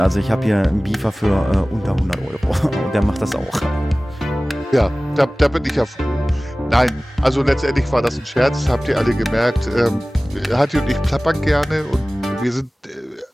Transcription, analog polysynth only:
0, 0, Header, 1, 2, 480
1, 0, Start_track
1, 0, Key_signature, 0, "major"
1, 0, Tempo, 594059
1, 1242, Time_signature, 4, 2, 24, 8
1, 10049, End_track
2, 0, Start_track
2, 0, Title_t, "Analog polysynth"
2, 0, Program_c, 0, 90
2, 0, Note_on_c, 0, 60, 85
2, 0, Note_on_c, 0, 64, 79
2, 0, Note_on_c, 0, 67, 83
2, 0, Note_on_c, 0, 72, 98
2, 448, Note_off_c, 0, 60, 0
2, 448, Note_off_c, 0, 64, 0
2, 449, Note_off_c, 0, 67, 0
2, 450, Note_off_c, 0, 72, 0
2, 1001, Note_on_c, 0, 60, 77
2, 1001, Note_on_c, 0, 64, 70
2, 1003, Note_on_c, 0, 67, 75
2, 1005, Note_on_c, 0, 71, 89
2, 1648, Note_off_c, 0, 60, 0
2, 1648, Note_off_c, 0, 64, 0
2, 1649, Note_off_c, 0, 67, 0
2, 1650, Note_off_c, 0, 71, 0
2, 2199, Note_on_c, 0, 60, 97
2, 2201, Note_on_c, 0, 64, 90
2, 2202, Note_on_c, 0, 67, 88
2, 2204, Note_on_c, 0, 72, 108
2, 2686, Note_off_c, 0, 60, 0
2, 2687, Note_off_c, 0, 64, 0
2, 2687, Note_off_c, 0, 67, 0
2, 2688, Note_off_c, 0, 72, 0
2, 2920, Note_on_c, 0, 62, 86
2, 2921, Note_on_c, 0, 65, 82
2, 2922, Note_on_c, 0, 69, 77
2, 2924, Note_on_c, 0, 72, 95
2, 3305, Note_off_c, 0, 62, 0
2, 3305, Note_off_c, 0, 65, 0
2, 3306, Note_off_c, 0, 69, 0
2, 3307, Note_off_c, 0, 72, 0
2, 3400, Note_on_c, 0, 62, 91
2, 3400, Note_on_c, 0, 65, 80
2, 3402, Note_on_c, 0, 69, 80
2, 3403, Note_on_c, 0, 71, 102
2, 3563, Note_off_c, 0, 62, 0
2, 3563, Note_off_c, 0, 65, 0
2, 3564, Note_off_c, 0, 69, 0
2, 3564, Note_off_c, 0, 71, 0
2, 3639, Note_on_c, 0, 62, 91
2, 3639, Note_on_c, 0, 65, 86
2, 3641, Note_on_c, 0, 69, 79
2, 3642, Note_on_c, 0, 72, 99
2, 4287, Note_off_c, 0, 62, 0
2, 4287, Note_off_c, 0, 65, 0
2, 4288, Note_off_c, 0, 69, 0
2, 4289, Note_off_c, 0, 72, 0
2, 4838, Note_on_c, 0, 62, 77
2, 4840, Note_on_c, 0, 65, 74
2, 4841, Note_on_c, 0, 69, 73
2, 4843, Note_on_c, 0, 72, 88
2, 5487, Note_off_c, 0, 62, 0
2, 5488, Note_off_c, 0, 65, 0
2, 5488, Note_off_c, 0, 69, 0
2, 5489, Note_off_c, 0, 72, 0
2, 6041, Note_on_c, 0, 62, 92
2, 6041, Note_on_c, 0, 65, 90
2, 6043, Note_on_c, 0, 69, 88
2, 6044, Note_on_c, 0, 71, 108
2, 6526, Note_off_c, 0, 62, 0
2, 6527, Note_off_c, 0, 65, 0
2, 6528, Note_off_c, 0, 69, 0
2, 6528, Note_off_c, 0, 71, 0
2, 6758, Note_on_c, 0, 62, 91
2, 6759, Note_on_c, 0, 65, 81
2, 6761, Note_on_c, 0, 69, 76
2, 6762, Note_on_c, 0, 72, 98
2, 6922, Note_off_c, 0, 62, 0
2, 6922, Note_off_c, 0, 65, 0
2, 6923, Note_off_c, 0, 69, 0
2, 6924, Note_off_c, 0, 72, 0
2, 6998, Note_on_c, 0, 62, 83
2, 7000, Note_on_c, 0, 67, 79
2, 7001, Note_on_c, 0, 69, 77
2, 7002, Note_on_c, 0, 74, 91
2, 7162, Note_off_c, 0, 62, 0
2, 7163, Note_off_c, 0, 67, 0
2, 7163, Note_off_c, 0, 69, 0
2, 7164, Note_off_c, 0, 74, 0
2, 7239, Note_on_c, 0, 62, 88
2, 7240, Note_on_c, 0, 67, 80
2, 7241, Note_on_c, 0, 69, 79
2, 7242, Note_on_c, 0, 74, 95
2, 7402, Note_off_c, 0, 62, 0
2, 7403, Note_off_c, 0, 67, 0
2, 7403, Note_off_c, 0, 69, 0
2, 7404, Note_off_c, 0, 74, 0
2, 7480, Note_on_c, 0, 62, 88
2, 7481, Note_on_c, 0, 67, 82
2, 7482, Note_on_c, 0, 69, 82
2, 7483, Note_on_c, 0, 74, 98
2, 8128, Note_off_c, 0, 62, 0
2, 8128, Note_off_c, 0, 67, 0
2, 8129, Note_off_c, 0, 69, 0
2, 8129, Note_off_c, 0, 74, 0
2, 8681, Note_on_c, 0, 62, 77
2, 8682, Note_on_c, 0, 67, 74
2, 8684, Note_on_c, 0, 69, 76
2, 8685, Note_on_c, 0, 74, 92
2, 9328, Note_off_c, 0, 62, 0
2, 9329, Note_off_c, 0, 67, 0
2, 9330, Note_off_c, 0, 69, 0
2, 9330, Note_off_c, 0, 74, 0
2, 9881, Note_on_c, 0, 62, 99
2, 9882, Note_on_c, 0, 67, 91
2, 9883, Note_on_c, 0, 69, 89
2, 9885, Note_on_c, 0, 74, 108
2, 10049, Note_off_c, 0, 62, 0
2, 10049, Note_off_c, 0, 67, 0
2, 10049, Note_off_c, 0, 69, 0
2, 10049, Note_off_c, 0, 74, 0
2, 10049, End_track
0, 0, End_of_file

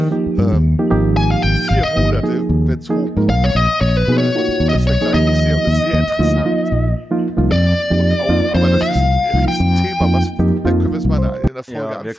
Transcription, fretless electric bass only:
0, 0, Header, 1, 3, 480
1, 0, Start_track
1, 0, Tempo, 525855
1, 1075, Time_signature, 4, 2, 24, 8
1, 10475, End_track
2, 0, Start_track
2, 0, Title_t, "Fretless electric bass"
2, 0, Program_c, 0, 35
2, 346, Note_on_c, 0, 43, 74
2, 453, Note_off_c, 0, 43, 0
2, 478, Note_on_c, 0, 39, 70
2, 675, Note_off_c, 0, 39, 0
2, 837, Note_on_c, 0, 32, 84
2, 1225, Note_off_c, 0, 32, 0
2, 1315, Note_on_c, 0, 32, 70
2, 1419, Note_off_c, 0, 32, 0
2, 1557, Note_on_c, 0, 32, 77
2, 1660, Note_off_c, 0, 32, 0
2, 1798, Note_on_c, 0, 31, 71
2, 1992, Note_off_c, 0, 31, 0
2, 2276, Note_on_c, 0, 39, 72
2, 2471, Note_off_c, 0, 39, 0
2, 2889, Note_on_c, 0, 44, 74
2, 2998, Note_on_c, 0, 35, 84
2, 3012, Note_off_c, 0, 44, 0
2, 3193, Note_off_c, 0, 35, 0
2, 3240, Note_on_c, 0, 34, 84
2, 3344, Note_off_c, 0, 34, 0
2, 3479, Note_on_c, 0, 34, 81
2, 3674, Note_off_c, 0, 34, 0
2, 3721, Note_on_c, 0, 47, 76
2, 3915, Note_off_c, 0, 47, 0
2, 4199, Note_on_c, 0, 39, 70
2, 4304, Note_off_c, 0, 39, 0
2, 4333, Note_on_c, 0, 35, 75
2, 4526, Note_off_c, 0, 35, 0
2, 4692, Note_on_c, 0, 39, 82
2, 5077, Note_off_c, 0, 39, 0
2, 5176, Note_on_c, 0, 39, 74
2, 5275, Note_off_c, 0, 39, 0
2, 5414, Note_on_c, 0, 39, 78
2, 5513, Note_off_c, 0, 39, 0
2, 5651, Note_on_c, 0, 38, 77
2, 5842, Note_off_c, 0, 38, 0
2, 6133, Note_on_c, 0, 34, 66
2, 6323, Note_off_c, 0, 34, 0
2, 6737, Note_on_c, 0, 36, 70
2, 6825, Note_off_c, 0, 36, 0
2, 6862, Note_on_c, 0, 41, 84
2, 7048, Note_off_c, 0, 41, 0
2, 7222, Note_on_c, 0, 41, 72
2, 7412, Note_off_c, 0, 41, 0
2, 7565, Note_on_c, 0, 41, 76
2, 7667, Note_off_c, 0, 41, 0
2, 7800, Note_on_c, 0, 41, 78
2, 7995, Note_off_c, 0, 41, 0
2, 8172, Note_on_c, 0, 36, 77
2, 8365, Note_off_c, 0, 36, 0
2, 8521, Note_on_c, 0, 36, 80
2, 8624, Note_off_c, 0, 36, 0
2, 8763, Note_on_c, 0, 41, 85
2, 8955, Note_off_c, 0, 41, 0
2, 9132, Note_on_c, 0, 41, 78
2, 9324, Note_off_c, 0, 41, 0
2, 9483, Note_on_c, 0, 41, 82
2, 9585, Note_off_c, 0, 41, 0
2, 9720, Note_on_c, 0, 41, 77
2, 9913, Note_off_c, 0, 41, 0
2, 10083, Note_on_c, 0, 36, 78
2, 10278, Note_off_c, 0, 36, 0
2, 10441, Note_on_c, 0, 36, 84
2, 10475, Note_off_c, 0, 36, 0
2, 10475, End_track
3, 0, Start_track
3, 0, Title_t, "Muted fretless electric bass strokes"
3, 239, Note_on_c, 9, 29, 30
3, 331, Note_off_c, 9, 29, 0
3, 4092, Note_on_c, 9, 29, 32
3, 4184, Note_off_c, 9, 29, 0
3, 5546, Note_on_c, 9, 29, 31
3, 5637, Note_off_c, 9, 29, 0
3, 8050, Note_on_c, 9, 29, 34
3, 8141, Note_off_c, 9, 29, 0
3, 8652, Note_on_c, 9, 29, 32
3, 8743, Note_off_c, 9, 29, 0
3, 9959, Note_on_c, 9, 29, 33
3, 10050, Note_off_c, 9, 29, 0
3, 10475, End_track
0, 0, End_of_file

